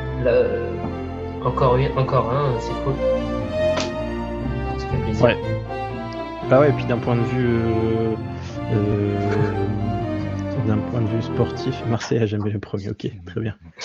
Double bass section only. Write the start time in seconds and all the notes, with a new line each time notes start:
Already playing: C2
0.40 F1
1.42 C2
1.93 F1
2.44 A#1
3.44 F1
3.94 A#1
4.43 C2
4.92 F1
5.43 A1
5.92 A#1
6.42 B1
6.93 C2
7.45 F1
8.51 A#1
9.03 A1
9.54 A#1
10.04 G1
10.55 F1
11.05 E1
11.56 F1